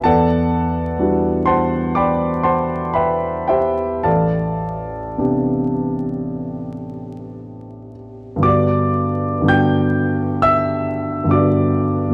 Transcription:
X:1
M:4/4
L:1/8
Q:1/4=60
K:G
V:1 name="Grand piano"
[Adfa]3 [cfac'] [dgbd'] [cfac'] [Begb] [Gceg] | [Ad=fa]6- [Adfa] z | [dd']2 [gg']2 [ee']2 [dd']2 |]
V:2 name="Grand piano"
E,,2 [E,G,DF]6 | A,,,2 [C,B,DG]6 | [G,,D,B,DF]2 [G,,D,B,DF]4 [G,,D,B,DF]2 |]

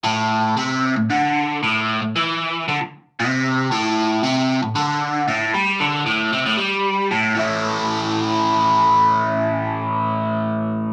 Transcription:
X:1
M:7/8
L:1/16
Q:1/4=115
K:Amix
V:1 name="Overdriven electric guitar" clef=bass
A,,4 =C,3 A,, D,4 A,,2- | A,, A,, E,4 D, z3 =C,4 | A,,4 =C,3 A,, D,4 A,,2 | G,2 D,2 A,,2 =C, A,, G,4 A,,2 |
[A,,E,A,CE]12- [A,,E,A,CE]2- | [A,,E,A,CE]12- [A,,E,A,CE]2 |]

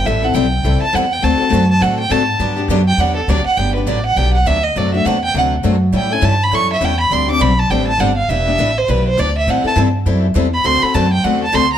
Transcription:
X:1
M:4/4
L:1/8
Q:"Swing" 1/4=204
K:G
V:1 name="Violin"
e f g3 a f g | a3 a f g a2- | a z2 g f A d f | g B d f g f e _e |
d e f g f z3 | g _a =a b ^c' e g b | c' d' b a g a f =f | e3 c B c d e |
f a z4 z b | c' b a g f a c' _b |]
V:2 name="Steel-string acoustic guitar"
[E,G,CEA] [CEA] [E,G,CEA] z [E,G,CEA] z [E,G,CEA] z | [D,A,CFA] [CFA] [D,A,CFA] z [D,A,CFA] z [D,A,CFA] z | [D,F,B,DG] [B,DG] [D,F,B,DG] z [D,F,B,DG] z [D,F,B,DG] z | [D,F,B,DG] [B,DG] [D,F,B,DG] z [D,F,B,DG] z [D,F,B,DG] z |
[C,F,A,DF] [A,DF] [C,F,A,DF] z [C,F,A,DF] z [C,F,A,DF] z | [E,G,^CEA] [CEA] [E,G,CEA] z [E,G,CEA] z [E,G,CEA] z | [D,G,CDG] [CDG] [D,G,CDG] z [D,G,CDG] z [D,G,CDG] z | [E,B,DG] [B,DG] [E,B,DG] z [E,B,DG] z [E,B,DG] z |
[E,G,CEA] [CEA] [E,G,CEA] z [E,G,CEA] z [E,G,CEA] z | [D,A,CFA] [CFA] [D,A,CFA] z [D,A,CFA] z [D,A,CFA] z |]
V:3 name="Steel-string acoustic guitar"
[E,G,CEA] z [E,G,CEA] z [E,G,CEA] z [E,G,CEA] z | [D,A,CFA] z [D,A,CFA] z [D,A,CFA] z [D,A,CFA] z | [D,F,B,DG] z [D,F,B,DG] z [D,F,B,DG] z [D,F,B,DG] z | [D,F,B,DG] z [D,F,B,DG] z [D,F,B,DG] z [D,F,B,DG] z |
[F,CDA] z [F,CDA] z [F,CDA] z [F,CDA] z | [E,G,^CEA] z [E,G,CEA] z [E,G,CEA] z [E,G,CEA] z | [D,G,CDG] z [D,G,CDG] z [D,G,CDG] z [D,G,CDG] z | [E,G,DEB] z [E,G,DEB] z [E,G,DEB] z [E,G,DEB] z |
[E,G,CEA] z [E,G,CEA] z [E,G,CEA] z [E,G,CEA] z | [D,A,CFA] z [D,A,CFA] z [D,A,CFA] z [D,A,CFA] z |]
V:4 name="Upright bass" clef=bass
A,,,2 B,,,2 C,, z E,,2 | D,, z F,,2 A,,2 _A,,2 | G,,2 F,,2 E,,2 D,, z | G,,,2 A,,,2 B,,,2 D,,2 |
F,,2 E,,2 D,,2 F,,2 | A,,2 G,,2 F,,2 E,,2 | D,,2 B,,,2 A,,,2 G,,,2 | E,,,2 A,,,2 B,,,2 D,,2 |
A,, z G,,2 F,,2 E,,2 | D,, z F,,2 E,,2 D,,2 |]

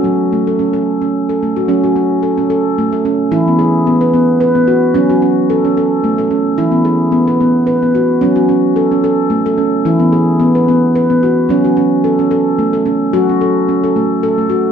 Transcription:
X:1
M:3/4
L:1/16
Q:"Swing 16ths" 1/4=110
K:F#m
V:1 name="Handpan"
F z A, A C A2 C2 A A, F | C F C2 A C A2 A, A C2 | E B, G2 B, B B,2 B B, F2 | C F C2 A C A2 A, A C2 |
E B, G2 B, B B,2 B B, F2 | C F C2 A C A2 A, A C2 | E B, G2 B, B B,2 B B, F2 | C F C2 A C A2 A, A C2 |
F C A2 C A A,2 A A, F2 |]
V:2 name="Handpan" clef=bass
F,12 | F,12 | E,12 | F,12 |
E,12 | F,12 | E,12 | F,12 |
F,12 |]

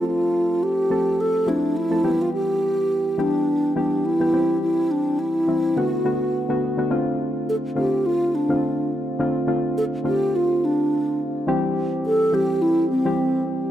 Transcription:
X:1
M:4/4
L:1/16
Q:"Swing 16ths" 1/4=105
K:Flyd
V:1 name="Alto flute"
F4 G4 A2 D2 E3 F | G6 D4 D2 E4 | E2 D2 E4 ^F6 z2 | z4 A2 G2 F2 D4 z2 |
z4 A2 G2 F2 D4 z2 | z4 A2 G2 E2 C4 z2 |]
V:2 name="Synth keys"
[F,A,CA]4- [F,A,CA] z [F,A,CA]3 z [F,A,CE]3 [F,A,CA] [E,G,B,G]2- | [E,G,B,G]4- [E,G,B,G] z [E,G,B,G]3 z [E,G,B,G]3 [E,G,B,G] [E,G,CG]2- | [E,G,CG]4- [E,G,CG] z [E,G,CE]2 [D,A,B,^F]2 [D,A,B,F]3 [D,A,B,F]2 [D,A,B,F] | [D,A,CF]4- [D,A,CF] z [D,A,CF]4 z [D,A,CF]4 z |
[D,A,CF]2 [D,A,CF]3 z [D,A,CF]6- [D,A,CF] z3 | [E,G,CG]4- [E,G,CG] z [E,G,CG]4 z [E,G,CG]4 z |]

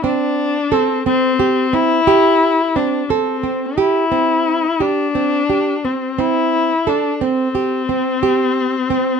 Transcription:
X:1
M:9/8
L:1/8
Q:3/8=59
K:C
V:1 name="Viola"
D2 C C2 E3 D | C2 E3 D3 C | E2 D C6 |]
V:2 name="Nylon-string guitar"
C2 A C G C G2 C | A C G C2 G C G C | C2 A C G C G2 C |]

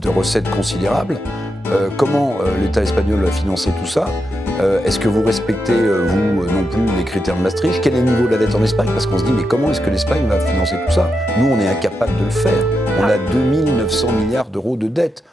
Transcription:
X:1
M:3/4
L:1/16
Q:"Swing" 1/4=150
K:Am
V:1 name="Clarinet"
z12 | z12 | z12 | z12 |
z2 A3- A/2 B/2 c2 B4 | _B2 A2 G6 z2 | z2 A4 c2 B4 | A2 A2 G6 ^c2 |
d8 e2 f2 | d2 e8 z2 | z2 A4 c2 B2 c2 | A8- A2 z2 |]
V:2 name="Steel-string acoustic guitar"
[E,G,CEA]2 z2 [E,G,CEA]2 [CEA]2 [E,G,CEA]2 [CEA]2 | [E,G,^CEA]2 z2 [E,G,CEA]2 [CEA]2 [E,G,CEA]2 [CEA]2 | [D,F,CDA]2 z2 [D,F,CDA]2 [CDA]2 [D,F,CDA]2 [CDA]2 | [E,B,D^G]2 z2 [E,B,DG]2 [B,DG]2 [E,B,DG]2 [B,DG]2 |
[E,G,CEA]2 z2 [E,G,CEA]2 [CEA]2 [E,G,CEA]2 [CEA]2 | [C,G,_B,EG]2 z2 [C,G,B,EG]2 [B,EG]2 [C,G,B,EG]2 [B,EG]2 | [F,CEA]2 z2 [F,CEA]2 [CEA]2 [F,CEA]2 [CEA]2 | [E,G,^CEA]2 z2 [E,G,CEA]2 [CEA]2 [E,G,CEA]2 [CEA]2 |
[D,F,CDA]2 z2 [D,F,CDA]2 [CDA]2 [D,F,CDA]2 [CDA]2 | [E,B,D^G]2 z2 [E,B,DG]2 [B,DG]2 [E,B,DG]2 [B,DG]2 | [E,G,CEA]2 z2 [E,G,CEA]2 [CEA]2 [E,G,CEA]2 [CEA]2 | [E,G,CEA]2 z2 [E,G,CEA]2 [CEA]2 [E,G,CEA]2 [CEA]2 |]
V:3 name="Upright bass" clef=bass
A,,,12 | A,,,12 | D,,12 | E,,4 C,,4 B,,,4 |
A,,,12 | C,,12 | F,,12 | A,,,12 |
D,,12 | E,,12 | A,,,12 | E,,,12 |]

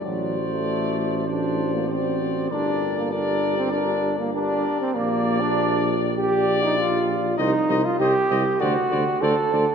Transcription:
X:1
M:4/4
L:1/16
Q:1/4=98
K:Gm
V:1 name="Trumpet"
d8 d4 d4 | d4 d4 d2 z2 d4 | d8 d8 | e2 e2 e2 e2 d2 d2 d2 d2 |]
V:2 name="Flugelhorn"
c8 c4 c4 | B4 B4 B2 z2 B4 | d8 d8 | c2 c2 c2 c2 c2 c2 c2 c2 |]
V:3 name="French horn"
^F8 F4 F4 | G4 G4 G2 z2 G4 | G8 G8 | G2 G2 G2 G2 A2 A2 A2 A2 |]
V:4 name="Trombone"
^F,3 A,4- A, D3 B, C4 | D3 B, D3 C D3 B, D3 C | B,3 D3 z2 G3 E F4 | E3 F G4 ^F4 A4 |]
V:5 name="Tuba" clef=bass
A,,,16 | G,,,12- G,,,2 z2 | B,,,16 | C,,2 C,,2 C,,2 C,,2 D,,2 D,,2 D,,2 D,,2 |]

